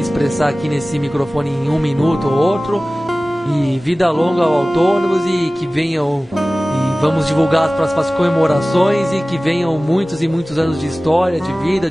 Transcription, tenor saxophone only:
0.00 1.64 A#3 medium
1.65 2.04 A#3 medium
2.03 2.74 C4 medium
2.73 3.08 E4 medium
3.09 3.75 F4 medium
4.14 4.19 E4 medium
4.18 5.97 F4 medium
6.37 7.07 D#4 medium
7.05 10.28 C#4 medium
11.40 11.72 G3 medium
11.77 11.85 G#3 medium

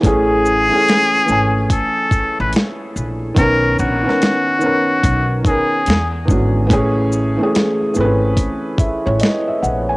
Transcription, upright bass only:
0.04 0.68 A1 loud
1.29 1.67 G#1 medium
2.40 2.53 A1 loud
2.96 3.34 A#1 medium
3.37 3.75 B1 loud
3.79 4.04 A#1 loud
5.04 5.42 B1 loud
5.88 6.30 E2 loud
6.29 6.67 G#1 medium
6.71 7.35 A1 loud
7.96 8.34 G#1 medium
9.07 9.20 A1 loud
9.63 9.97 A#1 medium

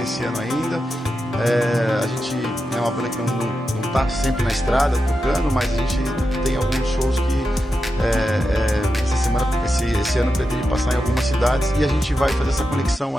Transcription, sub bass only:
3.96 4.32 F1 loud
4.38 4.81 F1 medium
4.79 5.15 C2 loud
5.22 5.57 F1 loud
5.63 5.99 F1 medium
6.18 6.54 F1 medium
6.61 7.03 F1 medium
7.02 7.38 C2 loud
7.44 7.79 F1 loud
7.85 8.21 F1 medium
8.41 8.77 C2 medium
8.84 9.25 C2 medium
9.24 9.60 G1 loud
9.67 10.02 C2 loud
10.08 10.43 C2 medium
10.63 10.99 C2 medium
11.06 11.48 C2 medium
11.46 11.82 G1 loud
11.89 12.24 C2 loud
12.30 12.66 C2 medium
12.85 12.98 A#1 loud

